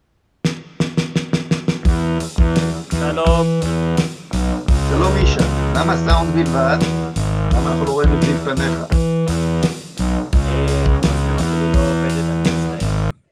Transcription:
0.45 snare medium
0.80 snare medium
0.97 snare medium
1.16 snare medium
1.33 snare medium
1.51 snare medium
1.68 snare medium
1.85 2.17 E2 medium
1.85 kick loud
1.85 open hi-hat medium
2.20 open hi-hat soft
2.38 2.70 E2 medium
2.38 kick medium
2.56 snare loud
2.56 open hi-hat medium
2.91 3.08 E2 medium
2.91 open hi-hat soft
3.27 3.58 E3 medium
3.27 kick loud
3.27 open hi-hat medium
3.62 3.94 E2 medium
3.62 open hi-hat soft
3.97 snare medium
3.97 open hi-hat medium
4.33 4.49 B1 medium
4.33 open hi-hat medium
4.68 5.31 C#2 medium
4.68 kick loud
4.68 open hi-hat medium
5.04 open hi-hat soft
5.21 kick medium
5.39 5.71 C#2 medium
5.39 snare loud
5.39 open hi-hat medium
5.75 7.00 E2 medium
5.75 open hi-hat soft
6.10 kick loud
6.10 open hi-hat medium
6.46 open hi-hat soft
6.81 snare medium
6.81 open hi-hat medium
7.16 7.47 G#1 medium
7.16 open hi-hat soft
7.51 7.82 E2 loud
7.51 kick loud
7.51 open hi-hat medium
7.87 open hi-hat soft
8.04 8.36 E2 medium
8.04 kick medium
8.22 snare loud
8.22 open hi-hat medium
8.57 8.73 E2 medium
8.57 open hi-hat soft
8.92 9.24 E3 medium
8.92 kick loud
8.92 open hi-hat medium
9.28 9.59 E2 medium
9.28 open hi-hat medium
9.63 snare loud
9.63 open hi-hat medium
9.98 10.14 B1 medium
9.98 open hi-hat soft
10.33 10.96 C#2 medium
10.33 kick loud
10.33 open hi-hat medium
10.68 open hi-hat soft
10.86 kick medium
11.03 11.36 C#2 medium
11.03 snare loud
11.03 open hi-hat medium
11.38 12.64 E2 medium
11.38 open hi-hat soft
11.74 kick loud
11.74 open hi-hat medium
12.10 open hi-hat soft
12.45 snare loud
12.45 open hi-hat medium
12.80 13.11 G#1 medium
12.80 open hi-hat soft

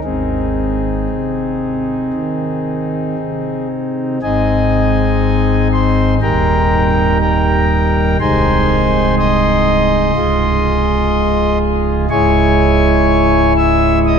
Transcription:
0.04 1.07 G#1 medium
0.04 1.07 G#2 medium
0.04 4.18 C4 soft
0.04 4.18 D#4 soft
0.04 3.67 G#4 medium
1.10 2.12 C3 medium
2.14 3.15 D#3 medium
3.18 4.19 C3 medium
4.22 6.17 G#1 medium
4.22 6.17 G#2 medium
4.22 6.17 G#3 medium
4.22 6.17 C4 medium
4.22 6.17 D#4 medium
4.22 5.68 G#4 medium
4.22 5.68 D#5 medium
4.22 5.68 G#5 loud
5.72 6.14 C5 medium
5.72 6.14 C6 medium
6.21 8.16 D#1 medium
6.21 8.16 D#2 medium
6.21 8.16 G3 medium
6.21 8.16 D#4 medium
6.21 7.18 A#4 medium
6.21 7.18 G5 medium
6.21 7.18 A#5 loud
7.20 8.17 A#4 medium
7.20 8.18 G5 medium
7.20 8.17 A#5 medium
8.20 10.11 C1 medium
8.20 10.11 C2 medium
8.20 10.11 G#3 medium
8.20 10.11 D#4 medium
8.20 10.11 G#4 medium
8.20 9.15 C5 medium
8.20 9.15 G#5 medium
8.20 9.15 C6 loud
9.18 11.58 D#5 medium
9.18 11.58 C6 medium
9.18 11.58 D#6 loud
10.15 12.06 C#1 medium
10.15 12.06 C#2 medium
10.15 12.06 G#3 medium
10.15 12.06 F4 medium
10.15 12.06 G#4 medium
12.10 14.19 C#1 medium
12.10 14.19 C#2 medium
12.10 14.19 G#3 medium
12.10 14.19 E4 medium
12.10 14.19 G#4 medium
12.10 13.53 C#5 loud
12.10 13.53 G#5 loud
12.10 13.53 C#6 loud
13.57 13.99 E5 loud
13.57 13.99 E6 loud
14.06 14.19 D#5 loud
14.06 14.19 D#6 loud

